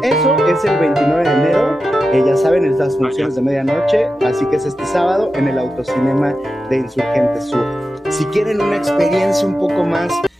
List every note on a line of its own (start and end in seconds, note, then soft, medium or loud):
0.11 0.55 D#3 medium
0.11 0.37 D#4 medium
0.11 0.37 A#4 loud
0.38 0.64 C4 medium
0.38 0.65 A4 medium
0.66 1.12 D3 medium
0.66 0.93 A#3 medium
0.66 0.93 G4 medium
0.96 1.22 A3 medium
0.96 1.23 F4 medium
1.25 1.73 D3 medium
1.25 1.52 A3 medium
1.25 1.52 F#4 medium
1.53 1.81 C4 medium
1.53 1.82 A4 medium
1.80 3.60 G2 medium
1.80 3.61 G3 soft
1.80 2.02 A#3 soft
1.80 1.91 G4 medium
1.93 1.99 A4 medium
2.01 3.34 A#3 medium
2.01 3.33 G4 medium
3.67 4.12 A#2 soft
3.67 5.30 A#3 soft
3.67 4.21 D4 medium
4.21 4.67 A2 soft
4.21 4.75 G4 medium
4.78 5.23 G2 soft
4.78 5.31 F4 medium
5.34 5.78 F2 soft
5.34 6.94 A3 soft
5.34 5.86 D#4 medium
5.88 6.32 G2 soft
5.88 6.94 C4 medium
6.44 6.87 A2 medium
6.98 7.41 A#2 soft
6.98 8.55 A#3 soft
6.98 7.49 D4 medium
7.52 7.95 C3 soft
7.52 8.03 A4 medium
8.05 8.49 D#3 medium
8.05 8.57 G4 medium
8.59 9.02 D3 medium
8.59 10.17 A#3 soft
8.59 8.85 F4 medium
8.87 9.00 D4 medium
9.00 9.13 D#4 medium
9.13 9.56 A#2 medium
9.13 9.90 D4 medium
9.69 10.12 A2 medium
9.95 10.08 D#4 medium
10.09 10.22 F4 medium
10.23 10.27 A#3 soft
10.23 10.27 G4 medium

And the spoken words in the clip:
Eso es el 29 de enero. Eh, ya saben, es las funciones de medianoche, así que es este sábado en el autocinema de Insurgente Sur. Si quieren una experiencia un poco más,